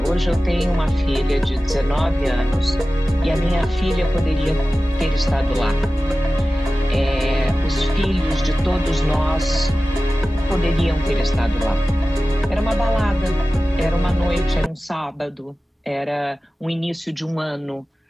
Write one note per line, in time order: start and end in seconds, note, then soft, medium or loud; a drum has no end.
0.00 4.16 D#1 loud
0.00 14.66 D#3 medium
0.00 0.32 C#4 loud
0.00 14.66 D#4 medium
0.00 0.06 F#4 medium
0.00 0.60 A#4 loud
0.00 14.66 C#5 medium
0.05 0.32 F#4 medium
0.05 shaker medium
0.32 0.59 C#4 medium
0.32 kick loud
0.32 low woodblock medium
0.32 shaker soft
0.60 0.86 A#4 medium
0.60 shaker medium
0.74 low woodblock medium
0.87 1.14 C#4 medium
0.87 kick loud
0.87 shaker soft
1.15 1.42 F#4 medium
1.15 low woodblock medium
1.15 shaker medium
1.29 shaker soft
1.42 1.69 C#4 medium
1.42 kick loud
1.42 cross-stick medium
1.42 shaker soft
1.56 low woodblock medium
1.56 shaker soft
1.70 1.96 A#4 medium
1.70 shaker medium
1.97 2.13 C#4 loud
1.97 kick loud
1.97 low woodblock medium
1.97 shaker soft
2.24 2.51 F#4 medium
2.24 shaker medium
2.39 low woodblock medium
2.52 2.79 C#4 loud
2.52 kick loud
2.52 shaker soft
2.79 3.06 A#4 loud
2.79 low woodblock medium
2.79 shaker medium
3.07 3.34 C#4 medium
3.07 kick loud
3.07 shaker soft
3.22 low woodblock medium
3.35 3.61 F#4 medium
3.35 shaker medium
3.50 shaker soft
3.62 3.89 F#4 loud
3.62 kick loud
3.62 cross-stick medium
3.62 low woodblock medium
3.62 shaker soft
3.77 shaker soft
3.90 4.17 A#4 medium
3.90 shaker medium
4.05 low woodblock medium
4.18 12.96 D#1 medium
4.18 4.44 C#4 medium
4.18 kick loud
4.18 low woodblock medium
4.18 shaker soft
4.45 4.72 G#4 medium
4.45 shaker medium
4.59 low woodblock medium
4.69 13.00 F4 medium
4.73 4.99 C#4 medium
4.73 kick loud
4.73 shaker soft
5.00 5.27 C#5 medium
5.00 low woodblock medium
5.00 shaker medium
5.27 5.43 C#4 loud
5.27 kick loud
5.27 shaker soft
5.41 low woodblock medium
5.55 5.82 G#4 medium
5.55 shaker medium
5.69 shaker soft
5.83 6.09 C#4 loud
5.83 kick loud
5.83 cross-stick medium
5.83 low woodblock medium
5.83 shaker soft
5.97 shaker soft
6.10 6.37 C#5 loud
6.10 shaker medium
6.25 low woodblock medium
6.38 6.65 C#4 medium
6.38 kick loud
6.38 shaker soft
6.66 6.93 G#4 medium
6.66 low woodblock medium
6.66 shaker medium
6.94 7.20 C#4 medium
6.94 kick loud
6.94 shaker soft
7.07 low woodblock medium
7.21 7.37 G#4 medium
7.21 shaker medium
7.49 7.75 C#4 medium
7.49 kick loud
7.49 low woodblock medium
7.49 shaker soft
7.76 8.03 G#4 medium
7.76 shaker medium
7.89 low woodblock medium
7.89 shaker soft
8.04 8.30 C#4 medium
8.04 kick loud
8.04 cross-stick medium
8.04 shaker soft
8.17 shaker soft
8.31 8.57 C#5 medium
8.31 low woodblock medium
8.31 shaker medium
8.58 8.74 C#4 loud
8.58 kick loud
8.58 shaker soft
8.72 low woodblock medium
8.86 9.12 G#4 medium
8.86 shaker medium
9.13 9.40 C#4 loud
9.13 kick loud
9.13 low woodblock medium
9.13 shaker soft
9.41 9.68 C#5 medium
9.41 shaker medium
9.55 low woodblock medium
9.69 9.95 C#4 medium
9.69 kick loud
9.69 shaker soft
9.96 10.22 G#4 medium
9.96 low woodblock medium
9.96 shaker medium
10.10 shaker soft
10.23 10.50 C#4 medium
10.23 kick loud
10.23 cross-stick medium
10.23 shaker soft
10.38 low woodblock medium
10.38 shaker soft
10.50 10.67 G#4 medium
10.50 shaker medium
10.79 11.05 C#4 medium
10.79 kick loud
10.79 low woodblock medium
10.79 shaker soft
11.06 11.32 G#4 medium
11.06 shaker medium
11.20 low woodblock medium
11.34 11.60 C#4 medium
11.34 kick loud
11.34 shaker soft
11.61 11.87 C#5 medium
11.61 low woodblock medium
11.61 shaker medium
11.88 12.04 C#4 loud
11.88 kick loud
11.88 shaker soft
12.02 low woodblock medium
12.16 12.43 G#4 medium
12.16 shaker medium
12.30 shaker soft
12.43 12.70 C#4 medium
12.43 kick loud
12.43 cross-stick medium
12.43 low woodblock medium
12.43 shaker soft
12.57 shaker soft
12.71 12.98 C#5 loud
12.71 shaker medium
12.85 low woodblock medium
12.99 14.66 D#1 medium
12.99 13.15 C#4 loud
12.99 kick loud
12.99 low woodblock medium
12.99 shaker soft
13.26 13.53 F#4 medium
13.26 shaker medium
13.40 low woodblock medium
13.54 13.81 C#4 loud
13.54 kick loud
13.54 shaker soft
13.81 14.08 A#4 medium
13.81 low woodblock medium
13.81 shaker medium
13.99 14.66 F#4 medium
14.09 14.36 C#4 medium
14.09 kick loud
14.09 shaker soft
14.22 low woodblock medium
14.36 14.63 F#4 medium
14.36 shaker medium
14.50 shaker soft